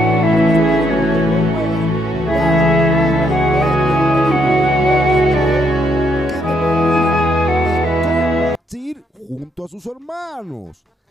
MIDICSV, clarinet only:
0, 0, Header, 1, 2, 480
1, 0, Start_track
1, 0, Tempo, 675676
1, 169, Time_signature, 3, 2, 24, 8
1, 2573, Tempo, 689655
1, 4013, Tempo, 740741
1, 4493, Tempo, 700117
1, 5453, Tempo, 790514
1, 5890, End_track
2, 0, Start_track
2, 0, Title_t, "Clarinet"
2, 0, Program_c, 0, 71
2, 0, Note_on_c, 0, 66, 72
2, 165, Note_on_c, 0, 64, 60
2, 175, Note_off_c, 0, 66, 0
2, 640, Note_on_c, 0, 61, 55
2, 651, Note_off_c, 0, 64, 0
2, 881, Note_off_c, 0, 61, 0
2, 1612, Note_on_c, 0, 64, 67
2, 2306, Note_off_c, 0, 64, 0
2, 2337, Note_on_c, 0, 66, 61
2, 2562, Note_on_c, 0, 68, 64
2, 2573, Note_off_c, 0, 66, 0
2, 3045, Note_on_c, 0, 66, 73
2, 3056, Note_off_c, 0, 68, 0
2, 3776, Note_on_c, 0, 62, 60
2, 3786, Note_off_c, 0, 66, 0
2, 4004, Note_on_c, 0, 61, 54
2, 4014, Note_off_c, 0, 62, 0
2, 4487, Note_on_c, 0, 68, 69
2, 4497, Note_off_c, 0, 61, 0
2, 5208, Note_on_c, 0, 66, 57
2, 5219, Note_off_c, 0, 68, 0
2, 5456, Note_on_c, 0, 64, 50
2, 5465, Note_off_c, 0, 66, 0
2, 5824, Note_off_c, 0, 64, 0
2, 5890, End_track
0, 0, End_of_file